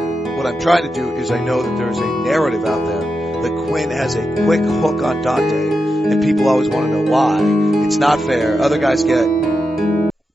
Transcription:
steel-string acoustic guitar
Already playing: E2 B3 G#4
0.25 B3
0.59 E3
0.95 G#4
1.28 B2 B3
1.64 G#3
1.96 E3 F#4
2.32 B3
2.65 E2 G#4
3.01 B3
3.34 E3
3.68 G#4
4.01 B2 B3
4.36 G#3
4.69 E3 F#4
5.04 B3
5.36 D#3 G#4
5.71 G#4
6.04 G#3
6.38 G#4
6.71 D#3 G#4
7.06 C4
7.39 G#3 F#4
7.73 G#4
8.06 E2 E4
8.41 D#4
8.74 E3
9.09 E4
9.43 E2 D#4
9.78 G#3

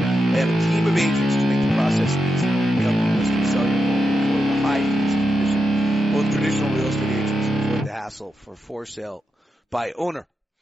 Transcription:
distorted electric guitar
0.02 B2 F#3 B3
0.34 A2 E3 A3
1.00 C#3 G#3 C#4
1.69 A2 E3 A3
2.04 F#2 C#3 F#3
2.41 B2 F#3 B3
2.78 A2 E3 A3
3.16 C#2 G#2
3.20 C#3

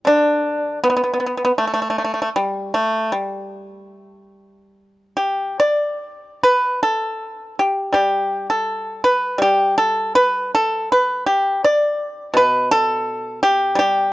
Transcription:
pipa
0.05 D3 D4
0.84 B3
0.90 B3
0.97 B3
1.04 B3
1.14 B3
1.20 B3
1.26 B3
1.37 B3
1.45 B3
1.58 A3
1.67 A3
1.74 A3
1.82 A3
1.90 A3
1.98 A3
2.04 A3
2.14 A3
2.22 A3
2.36 G3
2.74 A3
3.12 G3
5.17 G4
5.60 D5
6.43 B4
6.83 A4
7.59 G4
7.93 G3 G4
8.50 A4
9.04 B4
9.38 G3 G4
9.78 A4
10.15 B4
10.55 A4
10.92 B4
11.26 G4
11.64 D5
12.34 B2 B4
12.71 A4
13.43 G4
13.75 G3 G4

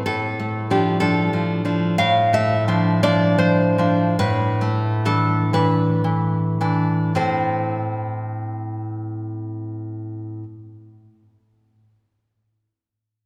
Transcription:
nylon-string guitar
0.06 A2 A4
0.40 A3
0.70 F3 D4 G4
1.00 F3 D4 A4
1.33 F3
1.65 F3 D4
1.98 A2 F5
2.33 A3 E5
2.68 F3 D4
3.03 F3 D4 D5
3.38 F3 C5
3.78 F3 D4
4.19 A2 B4
4.61 A3
5.05 E3 D4 A4
5.53 E3 D4 B4
6.04 E3
6.61 E3 D4
7.15 A2 C4 E4 A4 C5

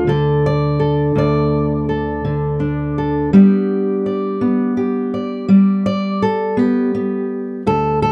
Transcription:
steel-string acoustic guitar
Already playing: D2 D5
0.07 D3 A4
0.46 D5
0.80 A4
1.15 D2 D5
1.89 A4
2.25 D3
2.60 D4
2.98 A4
3.33 G3 B3 G4 D5
4.06 D5
4.41 B3
4.77 G4
5.14 D5
5.48 G3 D5
5.86 D5
6.22 A4
6.57 B3 G4
6.95 B3
7.67 D2 A4
8.02 A4

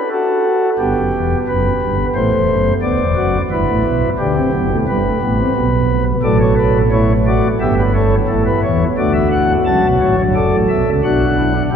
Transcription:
pipe organ
0.11 F#4 A4
0.78 G1 G2 B3 G4
0.96 F#1 F#2
1.13 E1 E2
1.47 F#1 F#2 B4
1.82 G1 G2
2.15 A1 A2 A3 C5
2.32 E1 E2
2.48 F#1 F#2
2.82 D1 D2 B3 D5
2.99 E1 E2
3.15 F#1 F#2 F#4
3.50 G1 G2 E4 B4
3.68 A1 A2
3.84 B1 B2
4.18 D2 D3 D4 G4
4.36 C4
4.53 F#1 F#2 B3
4.70 A3
4.87 G1 G2 G3 B4
5.05 A3
5.21 A1 A2 B3
5.39 C4
5.55 B1 B2 B3
6.22 A1 A2 F#3 A4 D5
6.40 C#5
6.57 B4
6.91 A3 E4 C#5
7.27 F#4 D5
7.60 G1 G2 B3 G4 E5
7.78 B4
7.94 A4 C#5
8.27 A1 A2 E4 A4
8.46 B4
8.63 E2 E3 C#5
8.98 D2 D3 A3 F#4 D5
9.14 E5
9.31 F#5
9.65 C#2 C#3 F#3 A5
9.83 B1 B2
10.01 A1 A2 C#5
10.18 G1 G2
10.34 F#1 F#2 A4 D5
10.52 A1 A2
10.69 B1 B2 E5
10.87 C#2 C#3
11.03 B1 B2 D4 F#4 F#5
11.38 E4
11.55 D4
11.71 C#2 C#3 E4 G4

